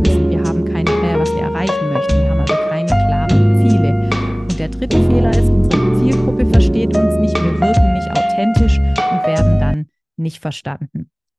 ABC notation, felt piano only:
X:1
M:4/4
L:1/8
Q:"Swing 16ths" 1/4=74
K:Ebm
V:1 name="Felt piano"
[G,A,DF]8 | [G,B,=CF]4 [A,_CEF]2 [=G,=A,=DF^F]2 | [F,G,A,DF]8 |]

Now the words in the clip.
müssen. Wir haben keine, äh, was wir erreichen möchten. Wir haben also keine klaren Ziele. Und der dritte Fehler ist, unsere Zielgruppe versteht uns nicht, wir wirken nicht authentisch und werden dann nicht verstanden.